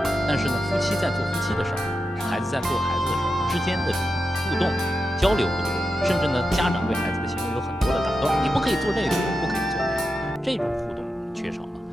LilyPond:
<<
  \new Staff \with { instrumentName = "Lead electric guitar" } { \time 6/8 \key f \mixolydian \tempo 4. = 46 f''2~ f''8 r8 | c''4 g''8 g''4. | f''2~ f''8 r8 | ees''4 bes''8 a''4. | }
  \new Staff \with { instrumentName = "Clean electric guitar" } { \clef bass \time 6/8 \key f \mixolydian <g, f bes g'>8 bes8 f8 bes8 g'8 bes8 | f8 g8 f8 g8 g'8 g8 | f8 g8 f8 g8 g'8 g8 | c8 g8 ees8 g8 g'8 g8 | }
  \new Staff \with { instrumentName = "Fingered electric bass" } { \clef bass \time 6/8 \key f \mixolydian g,,2. | f,,2. | f,,2. | c,2. | }
  \new DrumStaff \with { instrumentName = "Drums" } \drummode { \time 6/8 hh8 hh8 hh8 hh8 hh8 hh8 | hh8 hh8 hh8 hh8 hh8 hh8 | <hh bd>8 hh8 hh8 <hh bd sn>8 hh8 hh8 | <hh bd>8 hh8 hh8 <hh sn>8 hh8 hh8 | }
>>